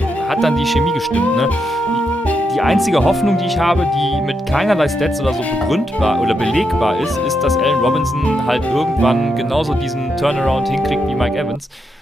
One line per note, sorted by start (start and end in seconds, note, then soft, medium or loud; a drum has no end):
0.00 2.96 D#3 medium
0.00 0.10 G5 medium
0.00 bombo low medium
0.07 0.16 F4 medium
0.07 0.15 F5 medium
0.14 0.40 G4 medium
0.14 0.40 G5 medium
0.37 0.73 A#3 medium
0.37 1.13 A#4 medium
0.37 1.13 A#5 loud
0.56 bombo low medium
0.75 1.11 A#4 medium
0.75 bombo low medium
1.10 1.48 A#3 medium
1.10 1.52 C5 medium
1.10 bombo low medium
1.15 1.53 C6 loud
1.49 1.86 G4 medium
1.49 2.27 A#4 medium
1.49 2.27 A#5 loud
1.49 bombo low medium
1.87 2.23 A#3 medium
2.06 bombo low medium
2.25 2.61 D#4 medium
2.25 3.00 G4 medium
2.25 3.00 G5 loud
2.25 bombo low medium
2.62 2.98 A#3 soft
2.62 bombo low medium
2.98 5.94 C3 medium
2.98 3.71 F4 medium
2.98 3.71 F5 medium
2.98 bombo low medium
3.36 3.73 G3 medium
3.55 bombo low medium
3.75 4.11 G4 medium
3.75 4.20 G4 medium
3.75 4.19 G5 medium
3.75 bombo low medium
4.12 4.48 G3 medium
4.12 bombo low medium
4.48 4.85 D#4 medium
4.48 4.90 D#4 medium
4.48 4.89 D#5 medium
4.48 bombo low medium
4.86 5.22 G3 medium
4.86 5.25 D4 medium
4.86 5.24 D5 medium
4.86 bombo low medium
5.05 bombo low medium
5.23 5.60 C4 medium
5.23 5.34 D#4 medium
5.23 5.33 D#5 medium
5.23 bombo low medium
5.32 5.43 F4 medium
5.32 5.42 F5 medium
5.41 5.82 D#4 medium
5.41 5.81 D#5 medium
5.61 5.98 G3 medium
5.61 bombo rim soft
5.61 bombo low medium
5.92 6.03 A4 medium
5.92 6.03 A5 medium
5.98 8.94 F2 medium
5.98 6.37 G4 medium
5.98 6.37 G5 medium
5.98 bombo low medium
6.36 6.72 C3 medium
6.36 6.45 A4 medium
6.36 6.45 A5 medium
6.43 6.54 G4 medium
6.43 6.53 G5 medium
6.51 7.05 A4 medium
6.51 7.05 A5 medium
6.51 bombo low medium
6.72 7.10 F4 medium
6.72 bombo low medium
7.03 7.15 D5 medium
7.03 7.15 D6 medium
7.09 7.47 C3 medium
7.09 bombo low medium
7.13 8.02 C5 medium
7.13 8.27 C6 loud
7.47 7.84 C4 medium
7.47 bombo low medium
7.86 8.22 C3 medium
8.03 bombo low medium
8.22 8.59 A3 medium
8.22 8.61 A4 medium
8.22 8.61 A5 medium
8.22 bombo low medium
8.59 8.97 C3 medium
8.59 9.00 G4 medium
8.59 9.02 G5 medium
8.59 bombo low medium
8.96 10.43 A#2 medium
8.96 9.46 F4 medium
8.96 bombo low medium
9.01 9.47 F5 medium
9.34 9.71 F3 medium
9.53 bombo low medium
9.65 9.75 G4 soft
9.65 9.77 G5 medium
9.71 10.08 F4 medium
9.71 10.28 F4 medium
9.71 10.29 F5 medium
9.71 bombo low medium
10.09 10.46 F3 medium
10.09 bombo low medium
10.28 11.55 G4 medium
10.28 11.55 G5 medium
10.45 11.56 G2 medium
10.45 bombo low medium
10.83 11.20 D3 medium
10.83 bombo low soft
11.03 bombo low medium
11.20 11.56 D4 medium
11.20 bombo low medium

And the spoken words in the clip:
hat dann die Chemie gestimmt. Ne? Die hm. einzige hm. Hoffnung, die ich habe, die mit keinerlei Stats oder so begründbar oder belegbar ist, ist, dass Allen Robinson halt irgendwann genauso diesen Turnaround hinkriegt wie Mike Evans.